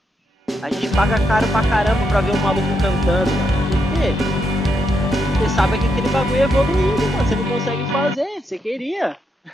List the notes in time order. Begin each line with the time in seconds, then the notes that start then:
0.48 snare
0.71 snare
0.83 snare
0.92 G1 G2 D3 G3 B3 D4 G4 B4 D5, kick, open hi-hat
1.15 G1 D3 G3 D5, kick, open hi-hat
1.38 G1 G2 D3 G3 B3 D4 B4, snare, open hi-hat
1.62 G2 D3 G3 B3 D4 F#4 B4 E5, kick, open hi-hat
1.85 G1 G2 D3 G3 B3 D4 G4 F#5, kick, open hi-hat
1.89 B4
2.09 G1 D3 G3, kick, open hi-hat
2.32 G1 G2 D3 G3 B3 D4 B4 A5, snare, open hi-hat
2.55 G1 D3 G3 B3 A4 B4 G5, open hi-hat
2.59 D4
2.77 G1 G2 D3 G3 D4 G4, kick, open hi-hat
2.81 B3 B4
3.01 G1 D3 G3, kick, open hi-hat
3.25 G1 G2 D3 G3 B3 D4 B4, snare, open hi-hat
3.48 G2 D3 G3 B3 D4 F#4 B4, kick, open hi-hat
3.71 G1 G2 D3 G3 B3 D4 G4, kick, open hi-hat
3.76 B4
3.94 G1 D3 G3, kick, open hi-hat
4.17 G1 G2 D3 G3 B3 D4 B4, snare, open hi-hat
4.40 G1 D3 G3 B3 A4 B4, open hi-hat
4.45 D4
4.63 G1 G2 D3 G3 B3 D4 G4 D5, kick, open hi-hat
4.67 B4
4.87 G1 D3 G3 D5, kick, open hi-hat
5.10 G1 G2 D3 G3 B3 D4 B4 B5, snare, open hi-hat
5.14 B4
5.33 G2 D3 G3 B3 D4 F#4 B4 A5, kick, open hi-hat
5.56 G1 G2 D3 G3 D4 G4 B5, kick, open hi-hat
5.60 B3 B4
5.79 G1 D3 G3, kick, open hi-hat
6.02 G1 G2 D3 G3 D4 B4, snare, open hi-hat
6.06 B3 B4
6.26 G1 D3 G3 B3 A4 B4, open hi-hat
6.31 D4
6.50 G1 G2 D3 G3 B3 D4 G4, kick, open hi-hat
6.54 B4
6.72 G1 D3 G3, kick, open hi-hat
6.95 G1 G2 D3 G3 D4 B4, snare, open hi-hat
7.00 B3 B4
7.10 snare
7.18 G2 D3 G3 F#4 B4, kick, open hi-hat
7.22 B3 D4
7.42 G2 D3 G3 B3 D4 G4
7.47 B4
7.65 D3 G3
7.88 G2 D3 G3 B3 D4 B4
8.11 G3 A4 B4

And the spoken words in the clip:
A gente paga caro pra caramba pra ver um maluco cantando, mano. Por quê? Porque sabe que aquele bagulho é evoluído, mano. Você não consegue fazer, você queria.